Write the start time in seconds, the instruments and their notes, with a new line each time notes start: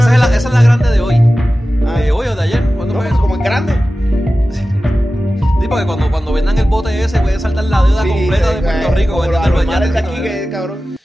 Already playing: string machine A#3 D4 A4, synth pluck D5
0.08 sub bass A#2, closed hi-hat, shaker
0.22 sub bass A#1, tine electric piano A#3 D4 F4 A4 D5, synth pluck C5, kick, snare, clap, shaker
0.37 closed hi-hat, shaker
0.52 sub bass A#2, open hi-hat, shaker
0.66 clap, closed hi-hat, shaker
0.80 sub bass F1, synth pluck D5, kick, shaker
0.95 tine electric piano A#3 D4 F4 A4 D5, closed hi-hat, shaker
1.09 sub bass A#2, synth pluck F5, open hi-hat, shaker
1.24 closed hi-hat, shaker
1.38 sub bass A2, kick, snare, clap, shaker
1.53 closed hi-hat, shaker
1.67 sub bass G#1, open hi-hat, shaker
1.81 tine electric piano A#3 D4 F4 A4 D5, closed hi-hat, shaker
1.96 sub bass G1, string machine G3 F4 A#4, synth pluck E5, kick, shaker
2.10 closed hi-hat, shaker
2.24 sub bass G2, open hi-hat, shaker
2.39 sub bass G2, closed hi-hat, shaker
2.53 sub bass G1, tine electric piano A#3 D4 F4 G4 D5, synth pluck D5, kick, snare, clap, shaker
2.68 closed hi-hat, shaker
2.82 sub bass G2, open hi-hat, shaker
2.97 closed hi-hat, shaker
3.11 sub bass D2, synth pluck A#5, kick, shaker
3.25 tine electric piano A#3 D4 F4 G4 D5, closed hi-hat, shaker
3.40 sub bass G2, synth pluck F5, open hi-hat, shaker
3.54 closed hi-hat, shaker
3.69 sub bass F2, kick, snare, clap, shaker
3.83 closed hi-hat, shaker
3.98 sub bass G#1, open hi-hat, shaker
4.12 tine electric piano A#3 D4 F4 G4 D5, closed hi-hat, shaker
4.26 sub bass G1, synth pluck E5, kick, shaker
4.41 closed hi-hat, shaker
4.55 sub bass G2, open hi-hat, shaker
4.70 sub bass G2, closed hi-hat, shaker
4.84 sub bass G1, tine electric piano A#3 D4 F4 G4 D5, synth pluck D5, kick, snare, clap, shaker
4.99 closed hi-hat, shaker
5.13 sub bass G2, open hi-hat, shaker
5.27 closed hi-hat, shaker
5.42 sub bass D2, synth pluck A#5, kick, shaker
5.56 tine electric piano A#3 D4 F4 G4 D5, closed hi-hat, shaker
5.71 sub bass G2, synth pluck F5, open hi-hat, shaker
5.85 closed hi-hat, shaker
5.99 sub bass D2, kick, snare, clap, shaker
6.14 closed hi-hat, shaker
6.28 sub bass D1, string machine D3 A3 C4, tine electric piano C4 D4 F4 A4 D5, open hi-hat, shaker
6.43 closed hi-hat, shaker
6.57 synth pluck G5, kick, shaker
6.72 closed hi-hat, shaker
6.86 sub bass D2, open hi-hat, shaker
7.00 sub bass D2, closed hi-hat, shaker
7.15 sub bass D1, tine electric piano C4 D4 F4 A4 D5, synth pluck F5, kick, snare, clap, shaker
7.29 closed hi-hat, shaker
7.44 sub bass D2, open hi-hat, shaker
7.58 closed hi-hat, shaker
7.73 sub bass A1, synth pluck C6, kick, shaker
7.87 tine electric piano C4 D4 F4 A4 D5, closed hi-hat, shaker
8.01 sub bass D2, synth pluck A5, open hi-hat, shaker
8.16 closed hi-hat, shaker
8.30 sub bass F2, kick, snare, clap, shaker
8.45 closed hi-hat, shaker
8.59 sub bass D#1, open hi-hat, shaker
8.73 tine electric piano C4 D4 F4 A4 D5, closed hi-hat, shaker
8.81 synth pluck E5
8.88 sub bass D1, synth pluck D5, kick, shaker
9.03 closed hi-hat, shaker
9.17 sub bass D2, open hi-hat, shaker
9.31 sub bass D2, closed hi-hat, shaker
9.46 sub bass D1, tine electric piano C4 D4 F4 A4 D5, synth pluck C5, kick, snare, clap, shaker
9.60 closed hi-hat, shaker
9.75 sub bass D2, open hi-hat, shaker
9.89 clap, closed hi-hat, shaker
10.04 synth pluck F5
10.18 tine electric piano C4 D4 F4 A4 D5